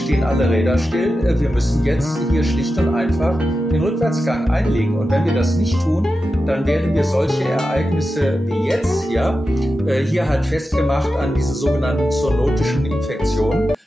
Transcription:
Already playing: analog synth pad C3 F3 G3 A#3 F4, tine electric piano A#3 C4 D#4 G4
0.12 fretless electric bass C2, tine electric piano G5
0.30 tine electric piano A#3 C4 D#4 F4
0.43 fretless electric bass F2, tine electric piano D#5
0.74 fretless electric bass D#2, analog synth pad C#3 D#3 D#4
0.92 tine electric piano A#3 C#4 F4 G#4
1.05 muted fretless electric bass stroke
1.22 fretless electric bass A#1
1.53 fretless electric bass A#1
1.99 fretless electric bass D#3
2.15 tine electric piano A#3 C#4 F4 A#4
2.30 fretless electric bass C#2
2.78 fretless electric bass D#2, tine electric piano A#3 C#4 F4 G4
3.09 fretless electric bass D#2
3.22 fretless electric bass D#2
3.40 tine electric piano A#3 C#4 F4 A#4
3.70 fretless electric bass D#2
3.85 muted fretless electric bass stroke
4.02 fretless electric bass D#3
4.33 muted fretless electric bass stroke
4.46 fretless electric bass A#1
4.65 tine electric piano A#3 C#4 F4 G#4
4.78 fretless electric bass G#2
5.09 fretless electric bass G2, tine electric piano G#5
5.28 tine electric piano A#3 C#4 F4 A#4 F5
5.40 fretless electric bass F2, tine electric piano D#5
5.71 fretless electric bass F2, nylon-string guitar C5
6.04 nylon-string guitar A#4
6.22 tine electric piano G#3 C4 D#4 G4
6.33 fretless electric bass D#2
6.53 nylon-string guitar G#4
6.65 fretless electric bass D#2, nylon-string guitar D5
6.83 tine electric piano G#3 C4 D#4 G4
6.96 fretless electric bass F#2, nylon-string guitar A4
7.27 fretless electric bass C3, nylon-string guitar G#4
7.44 tine electric piano A3 C4 D#4 A4, nylon-string guitar F#4
7.58 fretless electric bass D3, nylon-string guitar A4
7.76 fretless electric bass F2
7.91 nylon-string guitar G#4
8.21 fretless electric bass G2, tine electric piano A#3 D4 F4 A#4, nylon-string guitar A#4
8.51 nylon-string guitar A4
8.70 nylon-string guitar A#4
8.84 fretless electric bass F2, nylon-string guitar G4
9.02 tine electric piano A#3 D4 F4 A4
9.15 fretless electric bass D2
9.47 fretless electric bass C2, tine electric piano A#3 D4 E4 G4
9.79 fretless electric bass G2
10.10 fretless electric bass A2
10.27 fretless electric bass C2
10.72 fretless electric bass D2, nylon-string guitar C#5
11.04 nylon-string guitar B4
11.21 tine electric piano G#3 C#4 E4 F#4
11.35 fretless electric bass C#2
11.66 fretless electric bass D2, nylon-string guitar D5
11.83 tine electric piano A3 C#4 E4 A4
11.98 nylon-string guitar A4
12.28 fretless electric bass A1, nylon-string guitar G#4
12.47 tine electric piano A3 C#4 E4 A4, nylon-string guitar F#4
12.59 fretless electric bass B2, nylon-string guitar A4
12.76 fretless electric bass D2
12.91 nylon-string guitar C#5
13.19 fretless electric bass G1, tine electric piano A#3 D4 F4 A4, nylon-string guitar A4
13.51 nylon-string guitar F5
13.69 nylon-string guitar D5

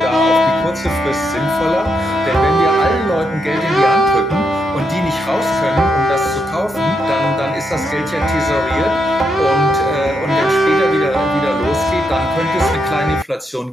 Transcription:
Already playing: tanpura C2 G2, sarangi E4
0.00 tanpura C3
0.11 sarangi E4
0.36 tabla na
0.60 tanpura C3, tabla ke
0.85 sarangi D4, tabla na, tabla ge
1.10 tabla te
1.22 tanpura C2, tabla ge
1.35 sarangi E4, tabla te
1.47 tabla te
1.60 tabla ke
1.73 tabla te
1.85 tanpura G2, sarangi E4, tabla na, tabla ge
2.10 tabla te
2.33 sarangi G4, tabla na, tabla ge
2.47 tanpura C3
2.84 tabla tin, tabla ge
3.08 tanpura C3, tabla na
3.21 tabla ke
3.33 tabla tin
3.46 sarangi E4
3.57 sarangi E4, tabla na
3.69 tanpura C2
3.77 sarangi G4
3.83 tabla na
4.08 tabla ke
4.28 tanpura G2, sarangi D4, tabla na, tabla ge
4.56 tabla te
4.68 tabla ge
4.80 sarangi E4, tabla te
4.91 tanpura C3, tabla te
5.04 tabla ke
5.16 tabla te
5.28 sarangi E4, tabla te
5.40 tabla te
5.52 tanpura C3, tabla ke
5.65 tabla te
5.77 sarangi G4, tabla na, tabla ge
6.14 tanpura C2
6.26 tabla tin, tabla ge
6.74 tanpura G2, sarangi E4, tabla tin
7.00 sarangi E4, tabla na
7.24 tabla na
7.38 tanpura C3
7.48 tabla ke
7.72 sarangi D4, tabla na, tabla ge
7.99 tanpura C3
8.22 sarangi E4, tabla na, tabla ge
8.46 tabla ge
8.60 tanpura C2
8.70 sarangi E4, tabla na, tabla ge
8.95 tabla te
9.20 tanpura G2, sarangi G4, tabla na, tabla ge
9.69 tabla tin, tabla ge
9.81 tanpura C3
9.94 tabla na
10.06 tabla ke
10.19 tabla tin
10.28 sarangi E4
10.42 tanpura C3, sarangi G4, tabla na
10.67 tabla na
10.91 tabla ke
11.04 tanpura C2
11.14 sarangi D4, tabla na, tabla ge
11.63 tanpura G2, sarangi E4, tabla na, tabla ge
11.87 tabla ge
12.12 sarangi E4, tabla na, tabla ge
12.24 tanpura C3
12.36 tabla te
12.60 sarangi G4, tabla na, tabla ge
12.67 sarangi B4
12.73 sarangi G4
12.83 tanpura C3
13.08 tabla tin, tabla ge

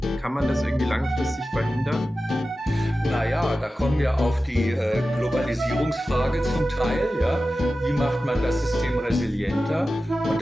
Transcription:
Already playing: upright bass E1
0.02 steel-string acoustic guitar E3 G3 C#4 E4 A4
0.40 upright bass D2, steel-string acoustic guitar D3 A3 C4 F#4 A4, accordion D5
0.79 steel-string acoustic guitar D3 A3 C4 F#4 A4
1.03 accordion F#5
1.17 steel-string acoustic guitar D3 A3 C4 F#4 A4
1.41 accordion A5
1.53 upright bass A1, steel-string acoustic guitar D3 A3 C4 F#4 A4
1.92 steel-string acoustic guitar D3 A3 C4 F#4 A4
2.17 accordion G5
2.29 steel-string acoustic guitar D3 A3 C4 F#4 A4
2.43 accordion F#5
2.57 accordion A5
2.66 upright bass A1, steel-string acoustic guitar E3 G3 C#4 E4 A4
2.92 accordion G5
3.05 steel-string acoustic guitar E3 G3 C#4 E4 A4
3.42 steel-string acoustic guitar E3 G3 C#4 E4 A4
3.79 upright bass C#2, steel-string acoustic guitar C#3 E3 B3 C#4 G4
4.18 steel-string acoustic guitar C#3 E3 B3 C#4 G4
4.55 upright bass F#2, steel-string acoustic guitar E3 A#3 D4 F#4
4.89 upright bass B1, accordion C#5
4.95 steel-string acoustic guitar B2 F#3 A3 D4 F#4, accordion D5
5.32 steel-string acoustic guitar B2 F#3 A3 D4 F#4
5.58 accordion E5
5.69 steel-string acoustic guitar B2 F#3 A3 D4 F#4
5.96 accordion F#5
6.07 upright bass F#1, steel-string acoustic guitar B2 F#3 A3 D4 F#4, accordion B4
6.44 steel-string acoustic guitar B2 F#3 A3 D4 F#4
6.83 steel-string acoustic guitar B2 F#3 A3 D4 F#4
7.20 upright bass E2, steel-string acoustic guitar E3 B3 D4 G#4
7.58 upright bass C#2, steel-string acoustic guitar E3 B3 D4 G#4
7.97 upright bass B1, steel-string acoustic guitar E3 B3 D4 G#4
8.35 upright bass A1, steel-string acoustic guitar E3 G3 C#4 E4 A4
8.73 steel-string acoustic guitar E3 G3 C#4 E4 A4
9.10 upright bass E1, steel-string acoustic guitar E3 B3 D4 G#4
9.47 upright bass A1, steel-string acoustic guitar E3 G3 C#4 E4 A4, accordion C#4
9.87 steel-string acoustic guitar E3 G3 C#4 E4 A4
10.10 accordion E4
10.24 steel-string acoustic guitar E3 G3 C#4 E4 A4

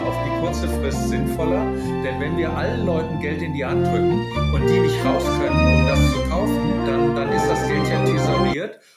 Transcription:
0.02 double bass section A#1, cello section A#2, viola section C4, violin section E4 D5
0.47 double bass section D2, cello section D3, viola section A#3, violin section F4 D5
0.71 violin section A#4
0.92 double bass section C2, cello section C3, viola section A3, violin section F4 F5
1.37 double bass section C2, cello section C3, viola section C4, violin section A4 E5
1.60 violin section G4
1.83 double bass section F1, cello section F2, viola section C4, violin section G4 A5
2.30 cello section C2, violin section F4 A5
2.77 cello section F2
3.00 cello section A2
3.23 cello section F2
3.67 double bass section F1, viola section F3, violin section F4 F5
4.12 double bass section A#1, viola section A#3, violin section A#4 A#5
4.35 double bass section D2, viola section D4, violin section D5 D6
4.58 double bass section A#1, viola section A#3, cello section G4, violin section A#4 A#5
5.02 double bass section C2, viola section C4, cello section F4, violin section C5 C6
5.24 double bass section D2, viola section D4, violin section D5 D6
5.48 double bass section D#2, cello section C4, viola section D#4, violin section D#5 D#6
5.92 double bass section D2, viola section D4, violin section D5 D6
6.15 double bass section C2, viola section C4, violin section C5 C6
6.37 double bass section A#1, viola section A#3, cello section D4, violin section A#4 A#5
6.82 cello section F4
7.26 double bass section C2, viola section G3 D#4, cello section A4, violin section C5 G5
7.38 viola section D#3 C4, violin section G4 D#5
7.49 viola section G3 D#4, violin section C5 G5
7.60 viola section D#3 C4, violin section G4 D#5
7.70 viola section G3 D#4, cello section G4, violin section C5 G5 C6
7.82 viola section D#3 C4, violin section G4 D#5
7.93 viola section G3 D#4, violin section C5 G5 D#6
8.04 viola section D#3 C4, violin section G4 D#5
8.09 violin section D6
8.14 viola section G3 D#4, cello section F4, violin section C5 G5 C6
8.25 viola section D#3 C4, violin section G4 D#5
8.37 viola section G3 D#4, violin section C5 G5
8.48 viola section D#3 C4, violin section G4 D#5

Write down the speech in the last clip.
auf die kurze Frist sinnvoller. Denn wenn wir allen Leuten Geld in die Hand drücken und die nicht raus können, um das zu kaufen, dann, dann ist das Geld ja tesoriert